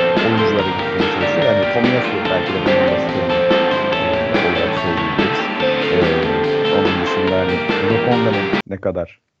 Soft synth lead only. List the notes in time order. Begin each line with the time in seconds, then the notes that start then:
Already playing: C5
0.39 A4
0.61 A#4
1.22 D5
2.67 C5
2.88 D5
3.08 C5
3.93 C#5
5.62 C5
5.83 A4
6.04 G4
6.25 A4
7.08 A4
7.29 A#4
8.12 G4